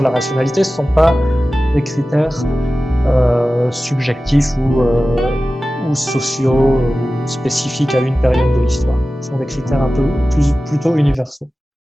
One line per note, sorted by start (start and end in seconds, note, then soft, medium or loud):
0.00 1.00 B2 medium
0.00 1.02 E3 medium
0.00 1.04 A3 medium
0.00 1.05 D4 medium
0.00 1.03 G4 medium
0.00 1.07 G4 medium
0.00 0.16 A4 medium
0.00 1.02 D5 medium
0.00 1.04 F#5 medium
0.00 2.39 B5 medium
0.16 1.07 G4 medium
0.88 1.04 B1 medium
1.06 1.46 C2 loud
1.06 2.36 B2 medium
1.06 2.39 E3 medium
1.06 2.42 A3 medium
1.06 4.66 E4 medium
1.06 2.41 B4 medium
1.06 1.52 B4 loud
1.06 2.41 D5 medium
1.11 2.45 D4 medium
1.11 2.46 G4 medium
1.53 1.75 B1 loud
1.53 4.21 A4 loud
2.25 2.32 E1 medium
2.37 4.63 B2 medium
2.37 4.65 E3 medium
2.43 2.83 E1 loud
2.43 4.66 A3 medium
2.43 8.30 D5 medium
2.43 4.68 F#5 medium
2.43 4.68 G5 medium
2.47 4.68 D4 medium
2.47 4.70 G4 medium
2.90 3.29 B1 loud
4.25 4.65 C#1 loud
4.66 6.45 B2 medium
4.66 6.48 E3 medium
4.66 6.50 A5 medium
4.70 5.50 D1 medium
4.70 6.49 A3 medium
4.70 6.50 G4 medium
4.70 6.50 C6 medium
4.76 6.51 D4 medium
4.76 6.53 G4 medium
5.18 5.62 G4 medium
5.62 6.04 A4 medium
6.07 7.85 G4 medium
6.47 8.27 B2 medium
6.47 8.29 E3 medium
6.52 6.92 D1 loud
6.52 8.31 A3 medium
6.52 8.32 G4 medium
6.52 8.32 F#5 medium
6.52 8.32 B5 medium
6.57 8.32 D4 medium
6.57 8.34 F#5 medium
7.88 8.01 G4 loud
8.15 8.32 B1 medium
8.31 8.74 C2 medium
8.31 9.64 B2 medium
8.31 9.67 E3 medium
8.31 9.70 A3 medium
8.31 11.15 E4 medium
8.31 10.12 B4 loud
8.31 9.69 B4 medium
8.31 11.15 D5 medium
8.31 9.69 B5 medium
8.36 9.71 D4 medium
8.36 9.72 F#4 medium
8.80 9.02 B1 medium
9.51 9.59 E1 soft
9.65 11.15 B2 medium
9.65 11.15 E3 medium
9.71 10.10 E1 loud
9.71 11.15 G3 medium
9.71 11.15 A3 medium
9.71 11.15 F#5 medium
9.75 11.15 D4 soft
9.75 11.15 F#4 medium
10.17 10.56 B1 medium
11.08 11.15 G1 loud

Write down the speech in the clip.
de la rationalité, ce sont pas des critères euh, subjectifs ou euh, ou sociaux ou spécifiques à une période de l'histoire. Ce sont des critères un peu plus plutôt universaux.